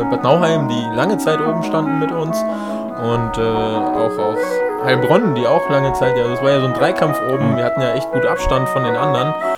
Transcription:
Already playing: hammered dulcimer D#3 F#3 B3 D#4, clarinet C#4
0.16 upright bass F#2, clarinet B3
0.36 hammered dulcimer D#3 F#3 B3 D#4, clarinet A3
0.55 hammered dulcimer D#3 F#3 B3 D#4
0.60 clarinet G#3
0.76 upright bass B1, clarinet D#4
1.00 hammered dulcimer D#3 F#3 B3 D#4, clarinet C#4
1.22 upright bass F#2, clarinet B3
1.43 hammered dulcimer D#3 F#3 B3 D#4, clarinet A3
1.62 hammered dulcimer D#3 F#3 B3 D#4, clarinet G#3
1.83 upright bass C#2, clarinet C#4
2.06 hammered dulcimer E3 G#3 C#4 E4
2.11 clarinet B3
2.26 upright bass G#1, clarinet A3
2.48 hammered dulcimer E3 G#3 C#4 E4, clarinet G#3
2.67 hammered dulcimer E3 G#3 C#4 E4, clarinet A3
2.88 upright bass B1, clarinet B3
3.10 hammered dulcimer D#3 F#3 B3 D#4
3.33 upright bass F#2
3.54 hammered dulcimer D#3 F#3 B3 D#4
3.73 hammered dulcimer D#3 F#3 B3 D#4
3.93 upright bass B1, clarinet G#4
4.17 hammered dulcimer D#3 F#3 B3 D#4, clarinet A4
4.35 upright bass F#2, clarinet B4
4.43 clarinet C#5
4.50 clarinet B4
4.58 hammered dulcimer D#3 F#3 B3 D#4
4.69 clarinet G#4
4.78 hammered dulcimer D#3 F#3 B3 D#4, clarinet A4
4.98 upright bass F#1, clarinet B4
5.20 hammered dulcimer F#3 A3 C#4 F#4, clarinet A4
5.39 upright bass C#2, clarinet C#5
5.63 hammered dulcimer F#3 A3 C#4 F#4
5.82 hammered dulcimer F#3 A3 C#4 F#4
6.03 upright bass E1, clarinet B4
6.25 hammered dulcimer E3 G#3, clarinet C#5
6.29 hammered dulcimer B3 E4
6.47 upright bass B1, clarinet D#5
6.69 hammered dulcimer E3 G#3 B3 E4
6.79 clarinet B4
6.89 hammered dulcimer E3 G#3 B3 E4, clarinet C#5
7.08 upright bass A1, clarinet D#5
7.32 hammered dulcimer E3 A3 C#4 E4, clarinet C#5
7.52 upright bass E2, clarinet E5
7.75 hammered dulcimer E3 A3 C#4 E4
7.95 hammered dulcimer E3 A3 C#4 E4
8.12 upright bass B1, clarinet B4
8.36 hammered dulcimer F#3 B3 D#4 F#4, clarinet C#5
8.56 upright bass F#2, clarinet D#5
8.81 hammered dulcimer F#3 B3 D#4 F#4
8.87 clarinet B4
8.97 hammered dulcimer F#3 B3 D#4, clarinet C#5
9.02 hammered dulcimer F#4
9.17 upright bass F#1, clarinet D#5
9.42 hammered dulcimer F#3 A3 C#4 F#4, clarinet E5

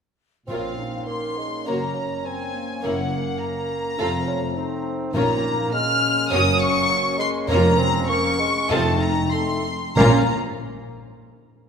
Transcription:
0.47 double bass section A#1, timpani A#2, cello section A#2, viola section A#3 F4, french horn section A#3 C#4, bassoon C4, clarinet F4, violin section A#4 C#5 F5, flute section F5
0.79 clarinet D#4
1.07 bassoon A#3, flute section C6, violin section C6
1.37 bassoon G#3
1.66 double bass section F#1, cello section F#2, bassoon A#3, viola section A#3 F#4, clarinet C#4, violin section A#4 C#5 A#5, flute section A#5
1.94 bassoon C#4
2.24 bassoon C4, clarinet C4, flute section G#5, violin section G#5
2.54 clarinet A#3
2.82 double bass section F#1, cello section F#2, bassoon A#3, viola section A#3 E4, clarinet C#4, violin section A#4 C#5 F#5, flute section F#5
3.12 bassoon A#3
3.41 flute section A#5, violin section A#5
3.98 double bass section F1, cello section F2, bassoon A3, french horn section A3 C4, viola section C4 F4, clarinet F4, violin section A4 F5
4.27 bassoon C#4
4.57 bassoon C4, clarinet D#4
5.12 double bass section A#1, timpani A#2, cello section A#2, french horn section A#3 C#4, bassoon A#3, viola section C#4 F4, violin section A#4 C#5 A#5, flute section A#5
5.72 bassoon G#3, clarinet C#4, flute section F6, violin section F6
6.30 double bass section F#1, cello section F#2, bassoon F#3, viola section C#4 F#4, violin section A#4 C#5 D#6, flute section D#6
6.61 flute section C#6, violin section C#6
6.89 bassoon F#3
7.18 bassoon G#3, violin section C6, flute section C6
7.48 double bass section F1, timpani F2, cello section F2, bassoon A#3, viola section C#4 F4, clarinet C#4, violin section A#4 C#5 A#5, flute section A#5
7.79 bassoon C4
8.09 bassoon A#3, flute section C#6, violin section C#6
8.39 bassoon G#3
8.70 double bass section F1, timpani F2, cello section F2, french horn section A3 D#4, bassoon A3, viola section C4 F4, clarinet C4, violin section A4 D#5 A5, flute section A5
9.01 violin section A#5, flute section A#5
9.31 bassoon A3, clarinet C4, flute section C6, violin section C6
9.95 double bass section A#1, timpani A#2, cello section A#2, french horn section A#3 C#4, bassoon A#3, clarinet C#4, viola section C#4 F4, violin section A#4 F5 A#5, flute section A#5

